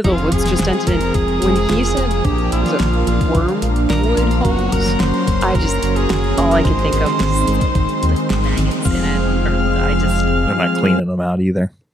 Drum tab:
CC |----------------|----------------|----------------|----------------|
HH |xxxxxxxxxxxxxxxx|xxxxxxxxxxxxxxxx|xxxxxxxxxxxxxxxx|xxxxxxxxxxxxxxxx|
SD |---oo-------o---|---oo-------o---|---oo-------o---|---oo-------o---|
BD |o-o---o-o-------|o------oo-------|o-o---o-o-------|o------oo-------|

CC |x---------------|
HH |----------------|
SD |----------------|
BD |o---------------|